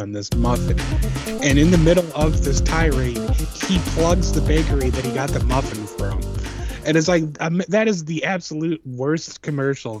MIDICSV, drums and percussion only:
0, 0, Header, 1, 2, 480
1, 0, Start_track
1, 0, Key_signature, -2, "minor"
1, 0, Tempo, 472441
1, 327, Time_signature, 4, 2, 24, 8
1, 9866, End_track
2, 0, Start_track
2, 0, Title_t, "Drums"
2, 324, Note_on_c, 9, 82, 44
2, 326, Note_on_c, 9, 51, 88
2, 327, Note_on_c, 9, 36, 116
2, 426, Note_off_c, 9, 82, 0
2, 427, Note_off_c, 9, 51, 0
2, 428, Note_off_c, 9, 36, 0
2, 456, Note_on_c, 9, 51, 45
2, 456, Note_on_c, 9, 82, 21
2, 557, Note_off_c, 9, 82, 0
2, 558, Note_off_c, 9, 51, 0
2, 567, Note_on_c, 9, 51, 85
2, 567, Note_on_c, 9, 82, 76
2, 569, Note_off_c, 9, 51, 0
2, 569, Note_on_c, 9, 51, 69
2, 668, Note_off_c, 9, 82, 0
2, 670, Note_off_c, 9, 51, 0
2, 694, Note_on_c, 9, 82, 33
2, 695, Note_on_c, 9, 36, 95
2, 795, Note_off_c, 9, 82, 0
2, 797, Note_off_c, 9, 36, 0
2, 806, Note_on_c, 9, 39, 105
2, 806, Note_on_c, 9, 82, 45
2, 809, Note_on_c, 9, 38, 125
2, 809, Note_on_c, 9, 51, 93
2, 908, Note_off_c, 9, 39, 0
2, 908, Note_off_c, 9, 82, 0
2, 911, Note_off_c, 9, 38, 0
2, 911, Note_off_c, 9, 51, 0
2, 930, Note_on_c, 9, 82, 22
2, 936, Note_on_c, 9, 36, 97
2, 1032, Note_off_c, 9, 82, 0
2, 1037, Note_off_c, 9, 36, 0
2, 1041, Note_on_c, 9, 51, 90
2, 1041, Note_on_c, 9, 82, 78
2, 1048, Note_off_c, 9, 51, 0
2, 1048, Note_on_c, 9, 51, 70
2, 1142, Note_off_c, 9, 82, 0
2, 1150, Note_off_c, 9, 51, 0
2, 1170, Note_on_c, 9, 82, 34
2, 1177, Note_on_c, 9, 38, 58
2, 1271, Note_off_c, 9, 82, 0
2, 1279, Note_off_c, 9, 38, 0
2, 1284, Note_on_c, 9, 82, 45
2, 1291, Note_on_c, 9, 51, 85
2, 1385, Note_off_c, 9, 82, 0
2, 1393, Note_off_c, 9, 51, 0
2, 1409, Note_on_c, 9, 82, 22
2, 1511, Note_off_c, 9, 82, 0
2, 1524, Note_on_c, 9, 51, 92
2, 1524, Note_on_c, 9, 82, 79
2, 1529, Note_on_c, 9, 36, 100
2, 1529, Note_on_c, 9, 46, 82
2, 1625, Note_off_c, 9, 51, 0
2, 1625, Note_off_c, 9, 82, 0
2, 1630, Note_off_c, 9, 36, 0
2, 1631, Note_off_c, 9, 46, 0
2, 1653, Note_on_c, 9, 82, 33
2, 1657, Note_on_c, 9, 38, 42
2, 1754, Note_off_c, 9, 82, 0
2, 1759, Note_off_c, 9, 38, 0
2, 1766, Note_on_c, 9, 39, 105
2, 1766, Note_on_c, 9, 82, 44
2, 1769, Note_on_c, 9, 38, 116
2, 1769, Note_on_c, 9, 51, 87
2, 1867, Note_off_c, 9, 39, 0
2, 1867, Note_off_c, 9, 82, 0
2, 1870, Note_off_c, 9, 38, 0
2, 1870, Note_off_c, 9, 51, 0
2, 1894, Note_on_c, 9, 82, 22
2, 1897, Note_on_c, 9, 38, 53
2, 1996, Note_off_c, 9, 82, 0
2, 1998, Note_off_c, 9, 38, 0
2, 2006, Note_on_c, 9, 51, 87
2, 2006, Note_on_c, 9, 82, 78
2, 2009, Note_off_c, 9, 51, 0
2, 2009, Note_on_c, 9, 51, 67
2, 2108, Note_off_c, 9, 82, 0
2, 2111, Note_off_c, 9, 51, 0
2, 2134, Note_on_c, 9, 82, 33
2, 2236, Note_off_c, 9, 82, 0
2, 2246, Note_on_c, 9, 51, 92
2, 2246, Note_on_c, 9, 82, 44
2, 2348, Note_off_c, 9, 51, 0
2, 2348, Note_off_c, 9, 82, 0
2, 2374, Note_on_c, 9, 36, 100
2, 2377, Note_on_c, 9, 82, 22
2, 2476, Note_off_c, 9, 36, 0
2, 2478, Note_off_c, 9, 82, 0
2, 2485, Note_on_c, 9, 51, 74
2, 2485, Note_on_c, 9, 82, 75
2, 2587, Note_off_c, 9, 51, 0
2, 2587, Note_off_c, 9, 82, 0
2, 2613, Note_on_c, 9, 82, 34
2, 2614, Note_on_c, 9, 36, 94
2, 2715, Note_off_c, 9, 82, 0
2, 2716, Note_off_c, 9, 36, 0
2, 2724, Note_on_c, 9, 39, 112
2, 2724, Note_on_c, 9, 82, 45
2, 2730, Note_on_c, 9, 38, 120
2, 2730, Note_on_c, 9, 51, 94
2, 2826, Note_off_c, 9, 39, 0
2, 2826, Note_off_c, 9, 82, 0
2, 2831, Note_off_c, 9, 38, 0
2, 2831, Note_off_c, 9, 51, 0
2, 2853, Note_on_c, 9, 82, 22
2, 2855, Note_on_c, 9, 36, 97
2, 2954, Note_off_c, 9, 82, 0
2, 2957, Note_off_c, 9, 36, 0
2, 2966, Note_on_c, 9, 51, 85
2, 2966, Note_on_c, 9, 82, 76
2, 2969, Note_off_c, 9, 51, 0
2, 2969, Note_on_c, 9, 38, 46
2, 2969, Note_on_c, 9, 51, 69
2, 3068, Note_off_c, 9, 82, 0
2, 3071, Note_off_c, 9, 38, 0
2, 3071, Note_off_c, 9, 51, 0
2, 3091, Note_on_c, 9, 82, 34
2, 3192, Note_off_c, 9, 82, 0
2, 3201, Note_on_c, 9, 82, 44
2, 3211, Note_on_c, 9, 51, 86
2, 3303, Note_off_c, 9, 82, 0
2, 3312, Note_off_c, 9, 51, 0
2, 3331, Note_on_c, 9, 82, 23
2, 3335, Note_on_c, 9, 36, 96
2, 3433, Note_off_c, 9, 82, 0
2, 3436, Note_off_c, 9, 36, 0
2, 3441, Note_on_c, 9, 51, 87
2, 3441, Note_on_c, 9, 82, 77
2, 3450, Note_off_c, 9, 51, 0
2, 3450, Note_on_c, 9, 51, 71
2, 3543, Note_off_c, 9, 82, 0
2, 3551, Note_off_c, 9, 51, 0
2, 3570, Note_on_c, 9, 82, 32
2, 3672, Note_off_c, 9, 82, 0
2, 3681, Note_on_c, 9, 39, 109
2, 3681, Note_on_c, 9, 82, 44
2, 3687, Note_on_c, 9, 38, 111
2, 3687, Note_on_c, 9, 51, 80
2, 3783, Note_off_c, 9, 39, 0
2, 3783, Note_off_c, 9, 82, 0
2, 3789, Note_off_c, 9, 38, 0
2, 3789, Note_off_c, 9, 51, 0
2, 3806, Note_on_c, 9, 82, 22
2, 3817, Note_on_c, 9, 38, 104
2, 3817, Note_on_c, 9, 51, 79
2, 3907, Note_off_c, 9, 82, 0
2, 3917, Note_off_c, 9, 51, 0
2, 3917, Note_on_c, 9, 51, 86
2, 3917, Note_on_c, 9, 82, 80
2, 3919, Note_off_c, 9, 38, 0
2, 3930, Note_off_c, 9, 51, 0
2, 3930, Note_on_c, 9, 38, 99
2, 3930, Note_on_c, 9, 51, 77
2, 4019, Note_off_c, 9, 82, 0
2, 4032, Note_off_c, 9, 38, 0
2, 4032, Note_off_c, 9, 51, 0
2, 4047, Note_on_c, 9, 82, 35
2, 4058, Note_on_c, 9, 38, 104
2, 4058, Note_on_c, 9, 51, 80
2, 4149, Note_off_c, 9, 82, 0
2, 4160, Note_off_c, 9, 38, 0
2, 4160, Note_off_c, 9, 51, 0
2, 4161, Note_on_c, 9, 82, 44
2, 4167, Note_on_c, 9, 36, 116
2, 4167, Note_on_c, 9, 51, 92
2, 4263, Note_off_c, 9, 82, 0
2, 4268, Note_off_c, 9, 36, 0
2, 4268, Note_off_c, 9, 51, 0
2, 4291, Note_on_c, 9, 82, 21
2, 4297, Note_on_c, 9, 51, 46
2, 4392, Note_off_c, 9, 82, 0
2, 4399, Note_off_c, 9, 51, 0
2, 4403, Note_on_c, 9, 51, 80
2, 4403, Note_on_c, 9, 82, 73
2, 4410, Note_off_c, 9, 51, 0
2, 4410, Note_on_c, 9, 51, 73
2, 4505, Note_off_c, 9, 82, 0
2, 4511, Note_off_c, 9, 51, 0
2, 4529, Note_on_c, 9, 82, 33
2, 4534, Note_on_c, 9, 36, 95
2, 4631, Note_off_c, 9, 82, 0
2, 4635, Note_off_c, 9, 36, 0
2, 4645, Note_on_c, 9, 39, 117
2, 4645, Note_on_c, 9, 82, 45
2, 4646, Note_on_c, 9, 38, 123
2, 4646, Note_on_c, 9, 51, 92
2, 4746, Note_off_c, 9, 39, 0
2, 4746, Note_off_c, 9, 82, 0
2, 4748, Note_off_c, 9, 38, 0
2, 4748, Note_off_c, 9, 51, 0
2, 4774, Note_on_c, 9, 36, 94
2, 4774, Note_on_c, 9, 82, 21
2, 4875, Note_off_c, 9, 36, 0
2, 4876, Note_off_c, 9, 82, 0
2, 4886, Note_on_c, 9, 51, 83
2, 4886, Note_on_c, 9, 82, 75
2, 4887, Note_off_c, 9, 51, 0
2, 4887, Note_on_c, 9, 51, 70
2, 4988, Note_off_c, 9, 82, 0
2, 4989, Note_off_c, 9, 51, 0
2, 5013, Note_on_c, 9, 82, 33
2, 5014, Note_on_c, 9, 38, 61
2, 5114, Note_off_c, 9, 82, 0
2, 5115, Note_off_c, 9, 38, 0
2, 5125, Note_on_c, 9, 51, 88
2, 5127, Note_on_c, 9, 82, 43
2, 5227, Note_off_c, 9, 51, 0
2, 5228, Note_off_c, 9, 82, 0
2, 5254, Note_on_c, 9, 82, 22
2, 5356, Note_off_c, 9, 82, 0
2, 5364, Note_on_c, 9, 51, 64
2, 5367, Note_off_c, 9, 51, 0
2, 5367, Note_on_c, 9, 51, 85
2, 5367, Note_on_c, 9, 82, 80
2, 5469, Note_off_c, 9, 51, 0
2, 5469, Note_off_c, 9, 82, 0
2, 5491, Note_on_c, 9, 82, 33
2, 5493, Note_on_c, 9, 36, 89
2, 5592, Note_off_c, 9, 82, 0
2, 5595, Note_off_c, 9, 36, 0
2, 5601, Note_on_c, 9, 39, 114
2, 5601, Note_on_c, 9, 82, 44
2, 5604, Note_on_c, 9, 38, 118
2, 5604, Note_on_c, 9, 51, 92
2, 5703, Note_off_c, 9, 39, 0
2, 5703, Note_off_c, 9, 82, 0
2, 5706, Note_off_c, 9, 38, 0
2, 5706, Note_off_c, 9, 51, 0
2, 5732, Note_on_c, 9, 38, 55
2, 5732, Note_on_c, 9, 82, 21
2, 5834, Note_off_c, 9, 38, 0
2, 5834, Note_off_c, 9, 82, 0
2, 5838, Note_on_c, 9, 51, 85
2, 5838, Note_on_c, 9, 82, 77
2, 5845, Note_off_c, 9, 51, 0
2, 5845, Note_on_c, 9, 51, 67
2, 5940, Note_off_c, 9, 82, 0
2, 5947, Note_off_c, 9, 51, 0
2, 5967, Note_on_c, 9, 82, 34
2, 6069, Note_off_c, 9, 82, 0
2, 6080, Note_on_c, 9, 82, 43
2, 6086, Note_on_c, 9, 51, 90
2, 6182, Note_off_c, 9, 82, 0
2, 6188, Note_off_c, 9, 51, 0
2, 6206, Note_on_c, 9, 82, 21
2, 6214, Note_on_c, 9, 36, 98
2, 6308, Note_off_c, 9, 82, 0
2, 6315, Note_off_c, 9, 36, 0
2, 6319, Note_on_c, 9, 51, 77
2, 6319, Note_on_c, 9, 82, 72
2, 6327, Note_off_c, 9, 51, 0
2, 6327, Note_on_c, 9, 51, 73
2, 6421, Note_off_c, 9, 82, 0
2, 6429, Note_off_c, 9, 51, 0
2, 6446, Note_on_c, 9, 82, 31
2, 6453, Note_on_c, 9, 36, 95
2, 6547, Note_off_c, 9, 82, 0
2, 6555, Note_off_c, 9, 36, 0
2, 6559, Note_on_c, 9, 39, 113
2, 6559, Note_on_c, 9, 82, 43
2, 6563, Note_on_c, 9, 38, 127
2, 6563, Note_on_c, 9, 51, 92
2, 6660, Note_off_c, 9, 39, 0
2, 6660, Note_off_c, 9, 82, 0
2, 6665, Note_off_c, 9, 38, 0
2, 6665, Note_off_c, 9, 51, 0
2, 6689, Note_on_c, 9, 82, 21
2, 6694, Note_on_c, 9, 36, 99
2, 6791, Note_off_c, 9, 82, 0
2, 6795, Note_off_c, 9, 36, 0
2, 6800, Note_on_c, 9, 51, 79
2, 6800, Note_on_c, 9, 82, 76
2, 6808, Note_off_c, 9, 51, 0
2, 6808, Note_on_c, 9, 38, 47
2, 6808, Note_on_c, 9, 51, 72
2, 6902, Note_off_c, 9, 82, 0
2, 6910, Note_off_c, 9, 38, 0
2, 6910, Note_off_c, 9, 51, 0
2, 6931, Note_on_c, 9, 82, 32
2, 7033, Note_off_c, 9, 82, 0
2, 7044, Note_on_c, 9, 82, 44
2, 7049, Note_on_c, 9, 51, 85
2, 7146, Note_off_c, 9, 82, 0
2, 7151, Note_off_c, 9, 51, 0
2, 7172, Note_on_c, 9, 82, 22
2, 7175, Note_on_c, 9, 36, 98
2, 7274, Note_off_c, 9, 82, 0
2, 7277, Note_off_c, 9, 36, 0
2, 7283, Note_on_c, 9, 51, 82
2, 7283, Note_on_c, 9, 82, 73
2, 7289, Note_off_c, 9, 51, 0
2, 7289, Note_on_c, 9, 51, 75
2, 7385, Note_off_c, 9, 82, 0
2, 7391, Note_off_c, 9, 51, 0
2, 7413, Note_on_c, 9, 82, 31
2, 7515, Note_off_c, 9, 82, 0
2, 7522, Note_on_c, 9, 39, 112
2, 7522, Note_on_c, 9, 82, 42
2, 7528, Note_on_c, 9, 51, 91
2, 7624, Note_off_c, 9, 39, 0
2, 7624, Note_off_c, 9, 82, 0
2, 7630, Note_off_c, 9, 51, 0
2, 7653, Note_on_c, 9, 82, 21
2, 7658, Note_on_c, 9, 38, 46
2, 7755, Note_off_c, 9, 82, 0
2, 7759, Note_off_c, 9, 38, 0
2, 7767, Note_on_c, 9, 51, 79
2, 7767, Note_on_c, 9, 82, 74
2, 7771, Note_off_c, 9, 51, 0
2, 7771, Note_on_c, 9, 38, 110
2, 7771, Note_on_c, 9, 51, 67
2, 7869, Note_off_c, 9, 82, 0
2, 7872, Note_off_c, 9, 38, 0
2, 7872, Note_off_c, 9, 51, 0
2, 7891, Note_on_c, 9, 82, 31
2, 7993, Note_off_c, 9, 82, 0
2, 9866, End_track
0, 0, End_of_file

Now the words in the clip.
on this muffin and in the middle of this tirade he plugs the bakery that he got the muffin from and it's like um, that is the absolute worst commercial